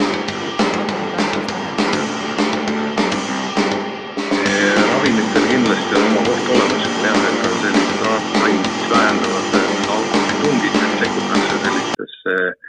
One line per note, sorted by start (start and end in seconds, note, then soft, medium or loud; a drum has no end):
0.00 0.16 G1 medium
0.00 snare loud
0.14 kick medium
0.28 0.47 G1 medium
0.28 kick medium
0.28 crash medium
0.59 0.68 B1 medium
0.59 snare loud
0.59 crash medium
0.73 0.82 G1 medium
0.73 kick medium
0.88 1.06 G1 loud
0.88 kick loud
0.88 crash medium
1.18 1.37 G1 medium
1.18 snare loud
1.18 crash medium
1.33 kick medium
1.48 1.57 E1 medium
1.48 kick loud
1.48 crash medium
1.63 1.72 G1 medium
1.78 1.93 E2 medium
1.78 snare loud
1.78 crash medium
1.92 2.02 D2 medium
1.92 kick loud
1.92 crash loud
2.08 2.18 D2 loud
2.08 crash medium
2.23 2.32 D2 medium
2.37 2.56 D2 loud
2.37 snare loud
2.37 crash medium
2.53 kick medium
2.67 2.85 D2 loud
2.67 kick loud
2.67 crash medium
2.96 3.06 B1 loud
2.96 snare loud
2.96 crash medium
3.11 3.21 C2 medium
3.11 kick loud
3.11 crash loud
3.27 3.45 C2 loud
3.27 crash medium
3.56 3.74 C2 medium
3.56 snare loud
3.56 crash medium
3.72 kick medium
4.17 snare medium
4.31 snare loud
4.46 4.60 G1 loud
4.46 kick loud
4.46 crash loud
4.61 4.76 G1 loud
4.61 crash medium
4.76 4.90 G1 loud
4.76 snare loud
4.76 crash medium
4.90 5.05 G2 loud
4.90 crash medium
5.06 5.20 G1 medium
5.06 kick loud
5.06 crash medium
5.21 5.35 G1 loud
5.21 crash medium
5.35 5.50 G1 loud
5.35 snare loud
5.35 crash medium
5.50 5.64 G1 loud
5.50 kick medium
5.50 crash medium
5.65 5.79 G1 loud
5.65 kick loud
5.65 crash medium
5.80 5.95 G1 loud
5.80 crash medium
5.95 6.10 D2 loud
5.95 snare loud
5.95 crash medium
6.10 6.25 G1 loud
6.10 crash medium
6.25 6.54 G1 loud
6.25 kick loud
6.25 crash medium
6.39 crash medium
6.54 6.69 G1 medium
6.54 snare loud
6.54 crash medium
6.69 6.84 A1 medium
6.69 kick loud
6.69 crash medium
6.85 6.99 A#1 loud
6.85 kick loud
6.85 crash medium
6.99 7.14 A#1 loud
6.99 crash medium
7.14 7.29 A#1 loud
7.14 snare loud
7.14 crash medium
7.29 7.44 A#2 loud
7.29 crash medium
7.44 7.59 A#1 loud
7.44 kick loud
7.44 crash loud
7.59 7.75 A#1 loud
7.59 crash medium
7.74 7.89 A#1 loud
7.74 snare loud
7.74 crash medium
7.90 8.04 G1 medium
7.90 kick medium
7.90 crash medium
8.04 8.19 F1 loud
8.04 kick loud
8.04 crash medium
8.19 8.34 F1 loud
8.19 crash medium
8.34 8.49 C2 medium
8.34 snare loud
8.34 crash medium
8.50 8.64 F1 loud
8.50 crash medium
8.64 8.93 F1 loud
8.64 kick loud
8.64 crash medium
8.80 crash medium
8.94 9.09 F1 medium
8.94 snare loud
8.94 crash medium
9.09 9.24 F1 medium
9.09 kick medium
9.09 crash medium
9.24 9.39 G1 loud
9.24 kick loud
9.24 crash loud
9.39 9.53 G1 loud
9.39 crash medium
9.53 9.68 G1 medium
9.53 snare loud
9.53 crash medium
9.68 9.82 G2 loud
9.68 crash medium
9.83 9.98 G1 loud
9.83 kick loud
9.83 crash loud
9.98 10.13 G1 loud
9.98 crash medium
10.13 10.29 G1 loud
10.13 snare loud
10.13 crash loud
10.29 10.43 G1 medium
10.29 kick medium
10.29 crash medium
10.44 10.58 G1 loud
10.44 kick loud
10.44 crash medium
10.59 10.74 G1 medium
10.59 crash medium
10.74 10.88 D2 loud
10.74 snare loud
10.74 crash medium
10.89 11.04 G1 medium
10.89 crash medium
11.04 11.33 G1 loud
11.04 kick loud
11.04 crash medium
11.20 crash medium
11.34 11.49 G1 medium
11.34 snare loud
11.34 crash medium
11.50 11.64 G1 loud
11.50 kick loud
11.50 crash medium
11.64 11.79 A#1 loud
11.64 kick loud
11.64 crash medium
11.80 11.94 A#1 loud
11.80 crash medium